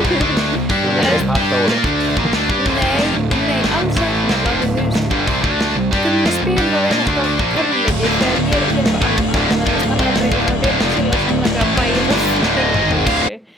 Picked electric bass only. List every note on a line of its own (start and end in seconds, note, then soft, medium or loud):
0.05 0.20 C2 medium
0.21 0.52 D2 medium
0.54 0.69 C2 medium
0.70 1.01 G2 medium
1.04 1.19 F2 medium
1.19 1.34 C2 medium
1.35 1.66 G2 medium
1.69 1.83 A#2 medium
1.84 2.15 D2 medium
2.17 2.32 A#1 medium
2.34 2.49 D2 medium
2.50 2.65 G2 medium
2.66 2.81 D1 medium
2.82 3.13 F1 medium
3.15 3.30 D1 medium
3.31 3.62 A1 medium
3.64 3.79 G1 medium
3.80 3.95 D1 medium
3.97 4.27 A1 medium
4.29 4.44 C2 medium
4.46 4.61 F1 medium
4.62 4.77 D1 medium
4.78 4.93 D1 medium
4.95 5.10 D1 medium
5.11 5.26 G1 medium
5.28 5.43 C2 medium
5.44 5.74 D2 medium
5.76 5.91 C2 medium
5.93 6.23 G2 medium
6.25 6.40 F2 medium
6.42 6.57 C2 medium
6.59 6.88 G2 medium
6.90 7.06 A#2 medium
7.07 7.37 D2 medium
7.40 7.55 A#1 medium
7.88 8.03 D1 medium
8.05 8.20 D1 loud
8.21 8.36 F1 medium
8.37 8.52 D1 medium
8.53 8.68 G1 medium
8.68 8.84 D1 medium
8.85 9.00 D1 medium
9.02 9.17 A1 loud
9.18 9.33 D1 medium
9.34 9.49 D1 loud
9.51 9.65 D1 medium
9.67 9.82 F1 loud
9.84 9.98 D1 medium
10.00 10.14 C2 loud
10.15 10.30 D1 medium
10.32 10.47 D1 loud
10.48 10.63 D1 medium
10.64 10.79 D1 loud
10.80 10.95 F1 loud
10.96 11.11 D1 medium
11.13 11.28 G1 loud
11.29 11.44 D1 medium
11.45 11.60 D1 medium
11.61 11.76 A1 loud
11.78 12.08 F1 loud
12.10 12.40 G1 loud
12.43 12.73 D1 medium
12.75 13.05 G#1 loud
13.07 13.21 D1 loud
13.24 13.29 D1 medium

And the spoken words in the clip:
er hata Overwatch. Nei, nei, alls ekki nefnilega því að þú veist Gummi spilar eiginlega alltaf tölvuleiki þegar ég er að gera eitthvað annað þannig að þú veist, hann er aldrei eitthvað svona við erum að chilla svona eitthvað bæ, ég ætla að spila tölvuleiki skilji,